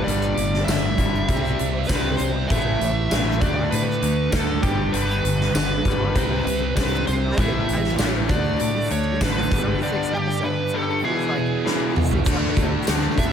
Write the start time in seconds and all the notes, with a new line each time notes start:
Already playing: G2 D3 G3
0.04 G1 G2 D3 G3 D5, closed hi-hat
0.37 G1 G2 D3, closed hi-hat
0.54 snare
0.64 G1 G2 D3 E5
0.68 snare, closed hi-hat, tambourine
0.97 G1 G2 D3 G3, kick, closed hi-hat
1.28 C2 C3 G3 C4, kick, closed hi-hat
1.59 C2 C3 G3, closed hi-hat
1.87 C2 C3 G3 C4 B4, kick, snare, closed hi-hat, tambourine
2.17 C2 C3 G3 C5, closed hi-hat
2.47 A1 A2 E3 A3 E5, kick, closed hi-hat
2.80 A1 A2 E3, closed hi-hat
3.10 A1 A2 E3 A3, snare, closed hi-hat, tambourine
3.41 D2 D3 A3 D4 D5, kick, closed hi-hat
3.71 A2 D3 A3 B4, closed hi-hat
4.02 D2 D3 A3, closed hi-hat
4.32 D2 D3 A3 D4 A4, kick, snare, closed hi-hat, tambourine
4.62 G1 G2 D3 G3 G4, kick, closed hi-hat
4.92 G1 G2 D3 G3 B4, closed hi-hat
5.24 G1 G2 D3, closed hi-hat
5.41 snare
5.54 G1 G2 D3 B4, snare, closed hi-hat, tambourine
5.85 G1 G2 D3 G3, kick, closed hi-hat
6.15 C2 C3 G3 C4, kick, closed hi-hat
6.45 C2 C3 G3, closed hi-hat
6.76 C2 C3 G3 C4 B4, kick, snare, closed hi-hat, tambourine
7.07 C2 C3 G3 C5, closed hi-hat
7.37 A1 A2 E3 A3 E5, kick, closed hi-hat
7.68 A1 A2 E3, closed hi-hat
7.84 snare
7.99 A1 A2 E3 A3, snare, closed hi-hat, tambourine
8.29 D2 D3 A3 D4 D5, kick, closed hi-hat
8.59 A2 D3 A3, closed hi-hat
8.90 D2 D3 A3 C#5, closed hi-hat
9.21 G#1 D3 A3 D4 B4, kick, snare, closed hi-hat, tambourine
9.51 G1 G2 D3 G3, kick, closed hi-hat
9.82 G2 D3 G3 D5
10.13 G2 D3 G4
10.43 G2 D3 B4
10.74 G2 D3 G3 A4
11.04 E2 B2 E3 G#4
11.35 E2 B2
11.65 E2 B2 E3, snare
11.96 E2 B2, mid tom
12.11 floor tom
12.26 D2 D3 A3 D4 F#4 A4, kick, crash
12.56 D2 A3 D4 F#4 A4, kick, closed hi-hat
12.87 D2 D3 A3 D4 F#4 A4, snare, closed hi-hat, tambourine
13.02 D4 F#4 A4
13.17 D2 D3 A3 D4 E5, kick, closed hi-hat